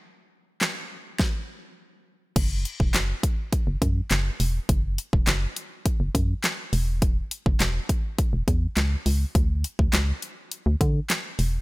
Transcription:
<<
  \new Staff \with { instrumentName = "FM bass" } { \clef bass \time 4/4 \key cis \phrygian \tempo 4 = 103 r1 | fis,,8. e,,16 fis,,8 r8. fis,,16 fis,8 fis,,8 e,,8 | fis,,8. e,,16 fis,,8 r8. fis,,16 fis,8 r8 e,,8~ | e,,8. fis,,16 e,,8 r8. e,,16 e,8 cis,8 cis,8 |
d,8. d,16 cis,8 r8. d,16 d8 r8 e,,8 | }
  \new DrumStaff \with { instrumentName = "Drums" } \drummode { \time 4/4 r4 <hc sn>4 <bd sn>4 r4 | <cymc hh bd>8 hh16 bd16 <hc hh sn>8 <hh bd>8 <hh bd>8 <hh bd>8 <hc hh sn>8 hho8 | <hh bd>8 hh16 bd16 <hc hh sn>8 hh8 <hh bd>8 <hh bd>8 <hc hh sn>8 hho8 | <hh bd>8 hh16 bd16 <hc hh sn>8 <hh bd>8 <hh bd>8 <hh bd>8 <hc hh sn>8 hho8 |
<hh bd>8 hh16 bd16 <hc hh sn>8 hh8 hh8 <hh bd>8 <hc hh sn>8 hho8 | }
>>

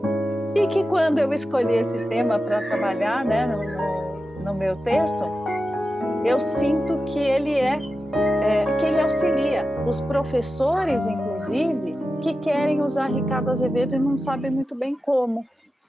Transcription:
<<
  \new Staff \with { instrumentName = "Grand piano" } { \time 3/4 \key cis \dorian \tempo 4 = 111 << { cis''4 e''4. r8 | e''4 dis''4 cis''4 | dis''4 ais''4. r8 | gis''4 fis''8 gis''8 e''8 dis''8 |
cis''2~ cis''8 r8 | dis''4 cis''8 dis''8 cis''4~ | cis''2 eis''8 dis''8 | \key c \minor ees'4 d'4 c'4 |
aes2 r4 | } \\ { <cis' e' gis'>4 <e' gis'>4. r8 | <e' ais' cis''>4 <dis' ais'>4 <cis' e'>4 | <dis' gis' b'>4 <ais' dis''>4. r8 | <gis' b' dis''>4 fis'8 gis'8 e'8 dis'8 |
<cis' e' gis'>2~ <cis' e' gis'>8 r8 | <dis' gis'>4 cis'8 dis'8 eis'4~ | eis'2 r4 | <g c'>4. r8 <ees g>4 |
<c ees>2 r4 | } >> }
  \new Staff \with { instrumentName = "Grand piano" } { \clef bass \time 3/4 \key cis \dorian gis,2 <gis cis' e'>4 | ais,2 ais4 | dis,2 dis,4 | gis,2 <gis ais b>4 |
cis,2 <e gis cis'>4 | cis,2 <eis gis cis'>4 | dis,2 g,4 | \key c \minor c4 <ees g c'>4 r4 |
f,4 <f aes ees'>4 r4 | }
>>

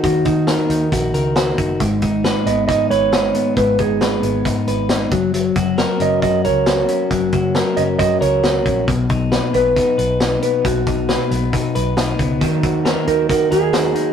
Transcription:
<<
  \new Staff \with { instrumentName = "Clean electric guitar" } { \time 4/4 \key ees \minor \tempo 4 = 136 ges'8 ees'4. r2 | r4. ees''8 ees''8 des''4. | ces''8 aes'4. r2 | r4. ees''8 ees''8 des''4. |
r4. ees''8 ees''8 des''4. | r4. b'2 b'8 | fis'2. r4 | r4. bes'8 bes'8 aes'4. | }
  \new Staff \with { instrumentName = "Clean electric guitar" } { \time 4/4 \key ees \minor <ees ees' ges' bes'>8 ges'8 bes'8 ees'8 ges'8 bes'8 ges'8 ees'8 | aes,8 ees'8 ces''8 ces'8 ees'8 ces''8 ees'8 ces'8 | aes,8 ees'8 ces''8 ces'8 ees'8 ces''8 ees'8 ges8 | ges8 ges'8 bes'8 des'8 ges'8 bes'8 ges'8 des'8 |
ges8 ges'8 bes'8 des'8 ges'8 bes'8 ges'8 des'8 | b,8 dis'8 b'8 b8 dis'8 b'8 dis'8 b8 | b,8 dis'8 b'8 b8 dis'8 b'8 dis'8 b8 | ees8 ges'8 bes'8 ees'8 ges'8 bes'8 ges'8 ees'8 | }
  \new Staff \with { instrumentName = "Clean electric guitar" } { \time 4/4 \key ees \minor r1 | r1 | r1 | r1 |
r1 | r1 | r1 | <ees ges bes ees'>4 <ees ges bes ees'>8 <ges bes ees'>4 <ges bes ees'>8 <ees ges bes ees'>4 | }
  \new Staff \with { instrumentName = "Picked electric bass" } { \clef bass \time 4/4 \key ees \minor ees,8 ees,8. r16 ees,8 bes,,8 des,4 ges,,8 | aes,,8 aes,,8. r16 aes,,8 aes,8 aes,,4 r8 | aes,,8 aes,,4 aes,,8 aes,8 aes,,4 ges,,8~ | ges,,8 ges,,8. r16 ges,,8 ges,8 des,4 r8 |
ges,,8 ges,,8. r16 ges,,8 ges,8 des,4 bes,,8 | b,,8 b,,8. r16 b,,8 b,8 b,,4 r8 | b,,8 b,,8. r16 b,,8 b,8 b,,4 des,8 | ees,8 ees,8. r16 ees,8 ees8 ees,4 r8 | }
  \new DrumStaff \with { instrumentName = "Drums" } \drummode { \time 4/4 <hh bd>8 <hh bd>8 <hh sn>8 hh8 <hh bd>8 hh8 <hh sn>8 <hh bd>8 | <hh bd>8 <hh bd>8 <hh sn>8 hh8 <hh bd>8 hh8 <hh sn>8 hh8 | <hh bd>8 <hh bd>8 <hh sn>8 hh8 <hh bd>8 hh8 <hh sn>8 <hh bd>8 | hh8 <hh bd>8 <hh sn>8 hh8 <hh bd>8 hh8 <hh sn>8 hh8 |
<hh bd>8 <hh bd>8 <hh sn>8 hh8 <hh bd>8 hh8 <hh sn>8 <hh bd>8 | <hh bd>8 <hh bd>8 <hh sn>8 hh8 <hh bd>8 hh8 <hh sn>8 hh8 | <hh bd>8 <hh bd>8 <hh sn>8 hh8 <hh bd>8 hh8 <hh sn>8 <hh bd>8 | <hh bd>8 <hh bd>8 <hh sn>8 hh8 <hh bd>8 hh8 <hh sn>8 hh8 | }
>>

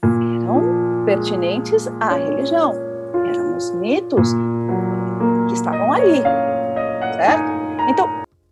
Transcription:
<<
  \new Staff \with { instrumentName = "Upright piano" } { \time 4/4 \key bes \minor \tempo 4 = 58 r1 | r4. ees''16 des''16 f''8 ees''16 ges''16 aes''8 bes''8 | }
  \new Staff \with { instrumentName = "Upright piano" } { \time 4/4 \key bes \minor bes,8 f8 aes4 des'4 f'4 | bes,8 ges8 bes4 des'4 ees'4 | }
>>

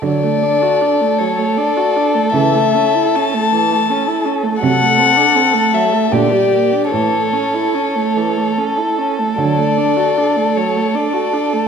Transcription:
<<
  \new Staff \with { instrumentName = "Violin" } { \time 3/4 \key d \major \tempo 4 = 77 d''4. cis''8 d''4 | e''4 a''4. r8 | fis''4. e''8 d''4 | cis''2 r4 |
d''4. cis''8 d''4 | }
  \new Staff \with { instrumentName = "Violin" } { \time 3/4 \key d \major a'2.~ | a'2. | a'2 g'4 | a'2.~ |
a'2. | }
  \new Staff \with { instrumentName = "Viola" } { \time 3/4 \key d \major fis16 a16 d'16 fis'16 d'16 a16 fis16 a16 d'16 fis'16 d'16 a16 | e16 a16 cis'16 e'16 cis'16 a16 e16 a16 cis'16 e'16 cis'16 a16 | fis16 a16 c'16 d'16 c'16 a16 fis16 a16 d16 g16 bes16 d'16 | e16 a16 cis'16 e'16 cis'16 a16 e16 a16 cis'16 e'16 cis'16 a16 |
fis16 a16 d'16 fis'16 d'16 a16 fis16 a16 d'16 fis'16 d'16 a16 | }
  \new Staff \with { instrumentName = "Cello" } { \clef bass \time 3/4 \key d \major d4 r2 | cis4 r2 | c4 r4 bes,4 | a,4 r2 |
d4 r2 | }
>>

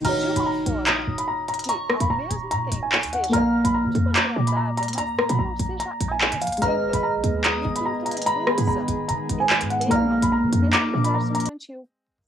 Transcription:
<<
  \new Staff \with { instrumentName = "Synth bell" } { \time 4/4 \key ees \minor \tempo 4 = 146 f'''2 ees'''4 r4 | des'''1 | f'''2 d'''4 r4 | bes''1 |
f'''2 ees'''4 r4 | ces'''1 | f'''2 d'''4 r4 | }
  \new Staff \with { instrumentName = "Grand piano" } { \time 4/4 \key ees \minor bes''8. ces'''16 bes''4 bes''8. ces'''16 bes''8 bes''8 | bes''8. ces'''16 bes''4 bes''8. aes''8. ges''8 | bes''8. ces'''16 bes''4 bes''8. ces'''16 bes''8 bes''8 | bes''8. ces'''16 bes''4 bes''8. aes''8. f''8 |
bes''8. ces'''16 bes''4 bes''8. ces'''16 bes''8 bes''8 | bes''8. ces'''16 bes''4 bes''8. aes''8. ges''8 | bes''8. ces'''16 bes''4 bes''8. ces'''16 bes''8 bes''8 | }
  \new Staff \with { instrumentName = "Grand piano" } { \time 4/4 \key ees \minor <ees ees' ges' des''>1~ | <ees ees' ges' des''>1 | <bes bes' d'' f''>1~ | <bes bes' d'' f''>1 |
<aes aes' ces'' ees''>1~ | <aes aes' ces'' ees''>1 | <bes bes' d'' f''>1 | }
  \new Staff \with { instrumentName = "Ambient pad" } { \time 4/4 \key ees \minor r1 | r1 | r1 | r1 |
<ees aes ces' aes'>1~ | <ees aes ces' aes'>1 | <f bes d' bes'>1 | }
  \new Staff \with { instrumentName = "808-style bass" } { \clef bass \time 4/4 \key ees \minor ees,,8 des,,16 ees,,8 ges,,16 bes,,4 ees,,4.~ | ees,,8. ees,16 ees,,8 ees,,8 bes,8 ees,,8. ees,8. | bes,,8. bes,,8 f16 f,8 r8 bes,4. | d,16. bes,16. bes,16 bes,,8 bes,,8 r8 bes,,8. f16. bes,,16. |
aes,,8 ges,,16 aes,,8 ces,16 ees,4 aes,,4.~ | aes,,8. aes,16 aes,,8 aes,,8 ees8 aes,,8. aes,8. | bes,,8. bes,,8 f16 f,8 r8 bes,4. | }
  \new DrumStaff \with { instrumentName = "Drums" } \drummode { \time 4/4 <cymc hh>8. hh16 r8 hh8 <hc hh>8. hh16 r8 hh32 hh32 hh32 hh32 | hh8 ss16 hh16 r8 hh8 hh8 hh8 hc16 hh16 hh16 hh16 | hh8. hh16 r8 hh8 <hc hh>8. hh16 r8 hh32 hh32 hh32 hh32 | hh8 ss16 hh16 r8 hh8 hh8 hh8 hc16 hh16 hh32 hh32 hh32 hh32 |
hh8. hh16 r8 hh8 <hc hh>8. hh16 r8 hh32 hh32 hh32 hh32 | hh8 ss16 hh16 r8 hh8 hh8 hh8 hc16 hh16 hh16 hh16 | hh8. hh16 r8 hh8 <hc hh>8. hh16 r8 hh32 hh32 hh16 | }
>>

